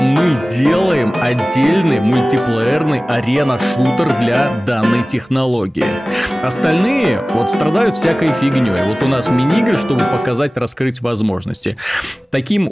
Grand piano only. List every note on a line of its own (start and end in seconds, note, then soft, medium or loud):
0.16 0.40 F1 medium
0.65 0.89 F1 loud
0.90 1.84 C2 medium
2.13 2.36 G1 loud
2.62 2.85 G1 loud
2.86 3.81 D2 medium
4.09 4.28 F2 loud
4.34 4.52 F2 medium
4.83 5.01 F2 loud
5.81 6.00 F2 loud
6.06 6.29 G1 medium
6.30 6.65 G2 medium
6.67 7.02 G1 medium
7.04 7.27 G1 loud
7.29 7.64 G2 medium
7.65 8.01 G1 medium
8.02 8.26 F1 loud
8.27 8.62 F2 medium
8.64 8.99 F1 medium
9.01 9.24 F1 loud
9.25 9.60 F2 medium
9.62 9.97 F1 medium
9.99 10.22 G1 medium